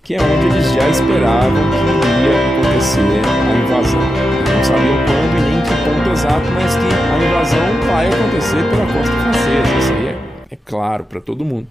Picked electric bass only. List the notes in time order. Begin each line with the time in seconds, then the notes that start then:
0.20 C2
0.79 C2
1.10 C2
1.41 G1
2.01 C2
2.63 C2
2.93 C2
3.24 C2
3.55 A#2
3.85 C2
4.45 C2
4.77 C2
5.07 A#1
5.68 A#1
5.98 A#1
6.29 F1
6.89 A#1
7.51 A#1
7.81 A#1
8.11 A#1
8.42 G2
8.73 A#1
9.34 A#1
9.64 C2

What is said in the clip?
que é onde eles já esperavam que iria acontecer a invasão. Né? Não sabiam quando e nem que ponto exato, mas que a invasão vai acontecer pela costa francesa. Isso aí é, é claro para todo mundo.